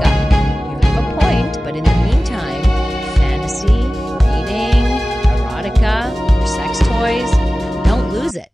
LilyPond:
<<
  \new Staff \with { instrumentName = "Vibraphone" } { \time 4/4 \key ees \minor \tempo 4 = 115 ees''8 r2. r8 | r1 | r1 | r1 | }
  \new Staff \with { instrumentName = "String section" } { \time 4/4 \key ees \minor <aes' aes''>8 <aes' aes''>8 r8 <aes' aes''>8 r16 <aes' aes''>8 r8. <aes' aes''>8 | <ges' ges''>2.~ <ges' ges''>8 r8 | <aes' aes''>2. r8 <bes' bes''>8~ | <bes' bes''>2.~ <bes' bes''>8 r8 | }
  \new Staff \with { instrumentName = "Tonewheel organ" } { \time 4/4 \key ees \minor <ees ces' des' ges'>2 <ees aes bes f'>2 | <ees ges des' ges'>1 | <ces aes bes ges'>2.~ <ces aes bes ges'>8 <des ges ees' f'>8~ | <des ges ees' f'>1 | }
  \new Staff \with { instrumentName = "Fingered electric bass" } { \clef bass \time 4/4 \key ees \minor des,8 des,8 r8 des,8 r16 bes,,8 r8. bes,,8 | r1 | r1 | r1 | }
  \new DrumStaff \with { instrumentName = "Drums" } \drummode { \time 4/4 <cymc bd sn>8 <bd sn>8 r8 <bd sn>8 r16 <bd sn>8. r8 <cymc bd sn>8 | <hh bd>16 hh16 hh16 hh16 <hh bd>16 hh16 hh16 hh16 <hh bd>16 hh16 hh16 hh16 <hh bd>16 hh16 hho16 hh16 | <hh bd>16 hh16 hh16 hh16 <hh bd>16 hh16 hh16 hh16 <hh bd>16 hh16 hh16 hh16 <hh bd>16 hh16 hho16 hh16 | <hh bd>16 hh16 hh16 hh16 <hc bd sn>16 hh16 hh16 hh16 <hh bd>16 hh16 <hh sn>16 hh16 <hc bd sn>16 hh16 hho16 hh16 | }
>>